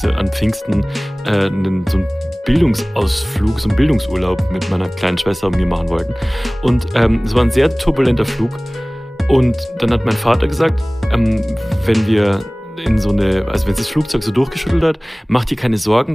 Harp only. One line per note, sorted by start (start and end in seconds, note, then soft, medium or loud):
0.00 1.86 C#5 loud
0.00 1.41 F#5 medium
0.00 1.08 G#5 medium
0.00 0.67 A#5 medium
0.61 0.89 B4 medium
0.83 1.18 A#4 medium
0.95 2.78 G#4 medium
1.19 1.47 A#4 medium
1.41 2.44 B4 medium
1.87 3.70 C#5 loud
2.44 2.73 B4 medium
2.67 3.01 A#4 medium
2.78 3.23 G#4 medium
3.01 4.33 A#4 medium
3.24 4.61 G#4 medium
3.47 6.08 E4 medium
3.70 5.53 C#5 loud
4.27 4.56 B4 medium
4.50 4.84 A#4 medium
4.61 6.44 G#4 medium
4.85 5.13 A#4 medium
5.07 6.10 B4 medium
5.53 7.36 C#5 loud
6.10 6.40 B4 medium
6.34 6.67 A#4 medium
6.45 6.90 G#4 medium
6.68 8.00 A#4 medium
6.90 8.28 G#4 medium
7.13 9.57 F#4 medium
7.37 9.19 C#5 loud
7.94 8.22 B4 medium
8.16 8.51 A#4 medium
8.28 10.11 G#4 medium
8.52 8.80 A#4 medium
8.74 9.76 B4 medium
9.20 11.03 C#5 loud
9.77 10.06 B4 medium
10.00 10.34 A#4 medium
10.11 10.56 G#4 medium
10.34 11.66 A#4 medium
10.57 11.94 G#4 medium
10.80 13.41 E4 medium
11.03 12.86 C#5 loud
11.60 11.89 B4 medium
11.83 12.17 A#4 medium
11.94 13.77 G#4 medium
12.18 12.46 A#4 medium
12.40 13.43 B4 medium
12.86 14.69 C#5 loud
13.43 13.72 B4 medium
13.66 14.00 A#4 medium
13.77 14.23 G#4 medium
14.00 14.81 A#4 medium
14.23 14.81 G#4 medium
14.46 14.81 F#4 medium
14.70 14.81 C#5 loud